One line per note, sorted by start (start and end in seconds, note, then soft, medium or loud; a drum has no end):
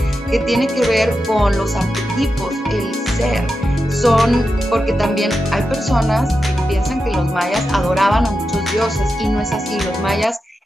0.00 0.10 C#2 medium
0.00 0.50 F#3 medium
0.00 0.51 B3 medium
0.00 0.52 C#4 medium
0.00 8.11 C#4 medium
0.00 0.52 E4 medium
0.00 0.11 G#4 medium
0.00 0.53 G#4 medium
0.00 3.59 B4 medium
0.00 8.11 C#5 medium
0.00 1.37 E5 medium
0.00 5.84 G#5 medium
0.00 3.59 C#6 medium
0.13 open hi-hat medium
0.13 cabasa soft
0.26 0.39 C#4 loud
0.26 0.56 C#5 loud
0.26 kick medium
0.26 cabasa soft
0.40 0.52 E2 loud
0.40 0.48 E4 medium
0.53 0.66 F#3 medium
0.53 0.66 B3 medium
0.53 0.67 C#4 medium
0.53 0.67 E4 medium
0.53 0.67 G#4 medium
0.53 1.08 C#5 loud
0.53 low conga medium
0.53 cabasa medium
0.53 low woodblock medium
0.67 1.34 F#3 medium
0.67 1.35 B3 medium
0.67 1.36 C#4 medium
0.67 1.36 E4 medium
0.67 open hi-hat medium
0.67 cabasa soft
0.71 1.37 G#4 medium
0.83 1.22 E2 loud
0.83 clap loud
0.83 cabasa soft
0.97 1.04 B4 medium
0.97 open hi-hat soft
1.11 1.23 G#4 medium
1.11 1.64 A4 medium
1.11 low conga medium
1.11 cabasa medium
1.25 open hi-hat medium
1.25 cabasa soft
1.37 1.78 A1 loud
1.37 2.75 A3 medium
1.37 2.75 B3 medium
1.37 1.51 C#4 loud
1.37 2.76 C#4 medium
1.37 2.76 E4 medium
1.37 kick loud
1.37 cabasa soft
1.41 2.77 G#4 medium
1.53 1.60 E4 medium
1.53 open hi-hat soft
1.68 cabasa medium
1.81 2.23 A1 medium
1.81 open hi-hat medium
1.81 high conga medium
1.81 cabasa soft
1.96 clap loud
1.96 cabasa soft
2.09 2.16 A4 medium
2.09 open hi-hat soft
2.09 high conga medium
2.09 low woodblock medium
2.23 2.35 E1 medium
2.23 2.36 G#4 medium
2.23 kick loud
2.23 cabasa medium
2.37 open hi-hat medium
2.37 low conga medium
2.37 cabasa soft
2.51 2.63 C#4 loud
2.51 cabasa soft
2.65 2.77 A1 loud
2.65 2.73 E4 medium
2.65 low woodblock medium
2.78 2.90 A3 medium
2.78 2.91 B3 medium
2.78 2.91 C#4 medium
2.78 2.91 E4 medium
2.78 2.92 G#4 medium
2.78 cabasa medium
2.91 3.59 A3 medium
2.91 3.59 B3 medium
2.91 3.60 C#4 medium
2.91 3.60 E4 medium
2.91 open hi-hat medium
2.91 cabasa soft
2.96 3.61 G#4 medium
3.07 3.46 A1 medium
3.07 clap medium
3.07 cabasa soft
3.21 3.29 A4 medium
3.21 open hi-hat soft
3.35 3.48 G#4 medium
3.35 high conga medium
3.35 cabasa medium
3.49 open hi-hat medium
3.49 cabasa soft
3.49 low woodblock medium
3.61 4.02 F#1 loud
3.61 4.99 F#3 medium
3.61 4.99 A3 medium
3.61 5.85 A3 medium
3.61 5.00 C#4 medium
3.61 3.76 C#4 loud
3.61 5.00 E4 medium
3.61 8.08 F#5 medium
3.61 5.85 E6 medium
3.61 kick loud
3.61 cabasa soft
3.65 5.01 G#4 medium
3.77 3.85 E4 medium
3.77 open hi-hat soft
3.85 3.92 A4 medium
3.91 4.43 G#4 medium
3.91 cabasa medium
4.05 4.47 F#1 medium
4.05 open hi-hat medium
4.05 high conga medium
4.05 cabasa soft
4.19 clap loud
4.19 cabasa soft
4.33 4.40 G#4 medium
4.33 open hi-hat soft
4.33 high conga medium
4.33 low woodblock medium
4.47 4.59 E1 medium
4.47 4.60 F#4 medium
4.47 kick loud
4.47 cabasa medium
4.58 5.28 C#5 loud
4.58 open hi-hat medium
4.62 cabasa soft
4.74 4.87 C#4 loud
4.74 kick medium
4.74 cabasa soft
4.89 5.02 F#1 loud
4.89 4.97 E4 medium
5.03 5.14 F#3 medium
5.03 5.15 A3 medium
5.03 5.16 C#4 medium
5.03 5.16 E4 medium
5.03 5.16 G#4 medium
5.03 low conga medium
5.03 cabasa medium
5.03 low woodblock medium
5.15 5.83 F#3 medium
5.15 5.84 A3 medium
5.15 5.84 C#4 medium
5.15 5.85 E4 medium
5.15 open hi-hat medium
5.15 cabasa soft
5.20 5.85 G#4 medium
5.31 5.70 F#1 medium
5.31 5.89 E5 loud
5.31 clap loud
5.31 cabasa soft
5.45 5.53 G#4 medium
5.45 open hi-hat soft
5.59 5.72 F#4 medium
5.59 low conga medium
5.59 cabasa medium
5.74 open hi-hat medium
5.74 cabasa soft
5.85 6.26 C#2 loud
5.85 7.23 F#3 medium
5.85 7.24 B3 medium
5.85 6.00 C#4 loud
5.85 7.24 D#4 medium
5.85 7.25 E4 medium
5.85 10.25 B4 medium
5.85 7.80 F#5 loud
5.85 8.10 D#6 medium
5.85 kick loud
5.85 cabasa soft
5.90 7.25 G#4 medium
6.01 6.09 D#4 medium
6.01 open hi-hat soft
6.16 cabasa medium
6.29 6.72 C#2 medium
6.29 open hi-hat medium
6.29 high conga medium
6.29 cabasa soft
6.44 clap loud
6.44 cabasa soft
6.58 6.65 F#4 medium
6.58 open hi-hat soft
6.58 high conga medium
6.58 low woodblock medium
6.71 6.84 B1 medium
6.71 6.84 E4 medium
6.71 kick loud
6.71 cabasa medium
6.85 open hi-hat medium
6.85 low conga loud
6.85 cabasa soft
7.00 7.12 C#4 loud
7.00 kick medium
7.00 cabasa soft
7.14 7.25 C#2 loud
7.14 7.21 D#4 medium
7.14 open hi-hat soft
7.14 low woodblock medium
7.28 cabasa medium
7.41 7.49 D#4 medium
7.41 open hi-hat medium
7.41 cabasa soft
7.55 7.94 C#2 medium
7.55 7.68 C#4 medium
7.55 clap loud
7.55 cabasa soft
7.69 8.08 F#3 medium
7.69 8.08 B3 medium
7.69 7.82 C#4 medium
7.69 8.09 D#4 medium
7.69 8.09 E4 medium
7.69 8.09 G#4 medium
7.69 kick medium
7.69 open hi-hat soft
7.84 high conga medium
7.84 cabasa medium
7.97 open hi-hat medium
7.97 cabasa soft
7.97 low woodblock medium
8.09 8.50 E2 medium
8.09 9.47 F#3 medium
8.09 9.48 B3 medium
8.09 9.48 C#4 medium
8.09 8.24 C#4 loud
8.09 10.25 C#4 medium
8.09 9.49 E4 medium
8.09 10.25 C#5 medium
8.09 10.25 G#5 medium
8.09 8.64 G#5 loud
8.09 10.25 C#6 medium
8.09 kick loud
8.09 cabasa soft
8.14 9.49 G#4 medium
8.25 open hi-hat soft
8.40 8.47 E4 medium
8.40 cabasa medium
8.53 8.96 E2 medium
8.53 open hi-hat medium
8.53 high conga medium
8.53 cabasa soft
8.67 clap loud
8.67 cabasa soft
8.81 8.89 B4 medium
8.81 open hi-hat soft
8.81 high conga medium
8.81 low woodblock medium
8.96 9.08 C#2 medium
8.96 9.08 G#4 medium
8.96 9.25 G#5 loud
8.96 kick loud
8.96 cabasa medium
9.10 open hi-hat medium
9.10 cabasa soft
9.24 9.36 C#4 loud
9.24 10.11 F#5 loud
9.24 kick medium
9.24 cabasa soft
9.38 9.50 E2 loud
9.51 9.63 F#3 medium
9.51 9.63 B3 medium
9.51 9.64 C#4 medium
9.51 9.59 E4 medium
9.51 9.64 E4 medium
9.51 9.64 G#4 medium
9.51 low conga medium
9.51 cabasa medium
9.51 low woodblock medium
9.64 10.25 F#3 medium
9.64 10.25 B3 medium
9.64 10.25 C#4 medium
9.64 10.25 E4 medium
9.64 open hi-hat medium
9.64 cabasa soft
9.68 10.25 G#4 medium
9.80 10.19 E2 loud
9.80 clap loud
9.80 cabasa soft
9.94 10.01 B4 medium
9.94 open hi-hat soft
10.08 10.21 G#4 medium
10.08 10.25 E5 medium
10.08 low conga medium
10.08 cabasa medium